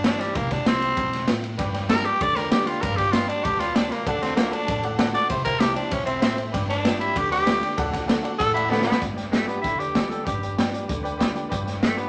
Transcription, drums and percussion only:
0.04 snare, ride
0.21 snare, ride
0.35 kick, ride
0.51 kick, snare, ride
0.66 snare, ride
0.82 ride
0.97 kick, ride
1.13 snare, ride
1.28 snare, ride
1.44 ride
1.59 kick, snare, ride
1.74 snare, ride
1.89 snare, ride
2.05 ride
2.21 kick, ride
2.36 snare, ride
2.52 snare, ride
2.67 snare, ride
2.83 kick, ride
2.98 kick, snare, ride
3.13 snare, ride
3.29 ride
3.45 kick, ride
3.60 snare, ride
3.76 snare, ride
3.92 snare, ride
4.07 kick, ride
4.22 snare, ride
4.37 snare, ride
4.53 ride
4.68 kick, ride
4.83 ride
4.99 snare, ride
5.15 snare, ride
5.30 kick, snare, ride
5.45 kick, ride
5.60 snare, ride
5.76 ride
5.91 kick, ride
6.07 ride
6.22 snare, ride
6.38 ride
6.54 kick, snare, ride
6.70 snare, ride
6.85 snare, ride
7.01 ride
7.16 kick, ride
7.32 snare, ride
7.47 snare, ride
7.63 snare, ride
7.78 kick, snare, ride
7.94 kick, snare, ride
8.09 snare, ride
8.25 ride
8.40 kick, ride
8.57 ride
8.72 snare
8.81 snare
8.92 snare
9.02 kick, closed hi-hat
9.18 snare, closed hi-hat
9.33 snare, closed hi-hat
9.49 closed hi-hat
9.64 kick, closed hi-hat
9.80 closed hi-hat
9.95 kick, snare, closed hi-hat
10.11 closed hi-hat
10.27 kick, closed hi-hat
10.43 closed hi-hat
10.59 snare, closed hi-hat
10.74 closed hi-hat
10.89 kick, closed hi-hat
11.05 closed hi-hat
11.21 kick, snare, closed hi-hat
11.36 closed hi-hat
11.52 kick, closed hi-hat
11.68 snare, closed hi-hat
11.83 snare, closed hi-hat
11.98 closed hi-hat

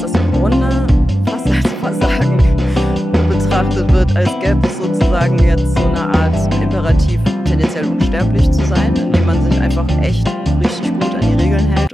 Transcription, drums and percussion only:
0.15 snare, closed hi-hat
0.34 closed hi-hat
0.52 closed hi-hat
0.71 closed hi-hat
0.88 kick, closed hi-hat
1.09 closed hi-hat
1.27 closed hi-hat
1.47 closed hi-hat
1.65 snare, closed hi-hat
1.84 closed hi-hat
2.01 kick, closed hi-hat
2.21 closed hi-hat
2.39 kick, closed hi-hat
2.58 snare, closed hi-hat
2.77 closed hi-hat
2.96 closed hi-hat
3.14 snare, closed hi-hat
3.33 closed hi-hat
3.51 closed hi-hat
3.71 closed hi-hat
3.89 kick, closed hi-hat
4.09 closed hi-hat
4.25 closed hi-hat
4.45 closed hi-hat
4.63 snare, closed hi-hat
4.84 closed hi-hat
5.01 kick, closed hi-hat
5.21 closed hi-hat
5.38 kick, closed hi-hat
5.58 closed hi-hat
5.77 kick, closed hi-hat
5.96 closed hi-hat
6.14 snare, closed hi-hat
6.33 closed hi-hat
6.51 closed hi-hat
6.71 closed hi-hat
6.89 kick, closed hi-hat
7.08 closed hi-hat
7.26 closed hi-hat
7.46 closed hi-hat
7.64 snare, closed hi-hat
7.83 closed hi-hat
8.01 kick, closed hi-hat
8.20 closed hi-hat
8.39 kick, closed hi-hat
8.59 snare, closed hi-hat
8.75 closed hi-hat
8.96 closed hi-hat
9.14 snare, closed hi-hat
9.33 closed hi-hat
9.52 closed hi-hat
9.70 closed hi-hat
9.89 closed hi-hat
10.08 closed hi-hat
10.25 closed hi-hat
10.46 closed hi-hat
10.64 snare, closed hi-hat
10.83 closed hi-hat
11.01 closed hi-hat
11.22 closed hi-hat
11.39 closed hi-hat
11.59 closed hi-hat
11.76 closed hi-hat

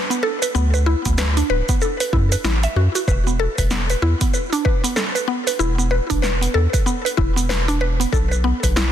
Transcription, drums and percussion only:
0.11 open hi-hat, shaker
0.43 open hi-hat, shaker
0.55 shaker
0.74 shaker
1.05 kick, open hi-hat, shaker
1.18 snare, shaker
1.37 open hi-hat, shaker
1.69 kick, open hi-hat, shaker
1.81 shaker
2.00 open hi-hat, shaker
2.13 kick
2.32 open hi-hat, shaker
2.44 snare, shaker
2.63 open hi-hat, shaker
2.95 open hi-hat, shaker
3.08 kick, shaker
3.27 shaker
3.58 kick, open hi-hat, shaker
3.71 snare, shaker
3.90 open hi-hat, shaker
4.21 kick, open hi-hat, shaker
4.34 shaker
4.53 open hi-hat, shaker
4.66 kick
4.84 open hi-hat, shaker
4.97 snare, shaker
5.16 open hi-hat, shaker
5.47 open hi-hat, shaker
5.60 shaker
5.79 shaker
6.10 kick, open hi-hat, shaker
6.23 snare, shaker
6.43 open hi-hat, shaker
6.74 kick, open hi-hat, shaker
6.87 shaker
7.06 open hi-hat, shaker
7.18 kick
7.38 open hi-hat, shaker
7.50 snare, shaker
7.69 open hi-hat, shaker
8.01 open hi-hat, shaker
8.13 kick, shaker
8.32 shaker
8.63 kick, open hi-hat, shaker
8.77 snare, shaker

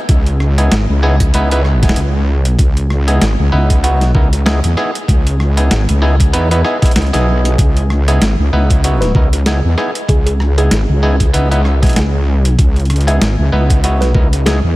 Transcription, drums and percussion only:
0.09 kick, closed hi-hat
0.26 closed hi-hat
0.40 cross-stick
0.58 closed hi-hat
0.72 snare, closed hi-hat
1.20 kick, closed hi-hat
1.34 closed hi-hat
1.51 closed hi-hat
1.65 cross-stick
1.83 kick, snare, closed hi-hat
1.89 snare
1.96 closed hi-hat
2.45 closed hi-hat
2.59 kick, closed hi-hat
2.77 closed hi-hat
2.90 cross-stick
3.08 closed hi-hat
3.22 snare, closed hi-hat
3.70 kick, closed hi-hat
3.84 closed hi-hat
4.01 snare, closed hi-hat
4.15 kick
4.33 closed hi-hat
4.46 snare
4.64 closed hi-hat
4.77 cross-stick
4.95 closed hi-hat
5.08 kick, closed hi-hat
5.27 closed hi-hat
5.40 cross-stick
5.57 closed hi-hat
5.71 snare, closed hi-hat
5.89 closed hi-hat
6.20 kick, closed hi-hat
6.34 closed hi-hat
6.51 closed hi-hat
6.65 cross-stick
6.82 kick, snare, closed hi-hat
6.85 closed hi-hat
6.91 closed hi-hat
6.96 snare, closed hi-hat
7.02 closed hi-hat
7.07 closed hi-hat
7.14 closed hi-hat
7.45 closed hi-hat
7.58 kick, closed hi-hat
7.77 closed hi-hat
7.90 cross-stick
8.08 closed hi-hat
8.22 snare, closed hi-hat
8.70 kick, closed hi-hat
8.84 closed hi-hat
9.02 snare, closed hi-hat
9.15 kick
9.33 closed hi-hat
9.46 snare, closed hi-hat
9.78 cross-stick
9.95 closed hi-hat
10.09 kick, closed hi-hat
10.27 closed hi-hat
10.40 cross-stick
10.58 closed hi-hat
10.71 snare, closed hi-hat
11.20 kick, closed hi-hat
11.34 closed hi-hat
11.52 closed hi-hat
11.65 cross-stick
11.83 kick, snare, closed hi-hat
11.86 closed hi-hat
11.89 closed hi-hat
11.93 snare, closed hi-hat
11.96 closed hi-hat
12.45 closed hi-hat
12.59 kick, closed hi-hat
12.76 closed hi-hat
12.80 closed hi-hat
12.85 closed hi-hat
12.90 cross-stick, closed hi-hat
12.96 closed hi-hat
13.01 closed hi-hat
13.08 closed hi-hat
13.22 snare, closed hi-hat
13.70 kick, closed hi-hat
13.84 closed hi-hat
14.02 snare, closed hi-hat
14.15 kick
14.33 closed hi-hat
14.46 snare, closed hi-hat

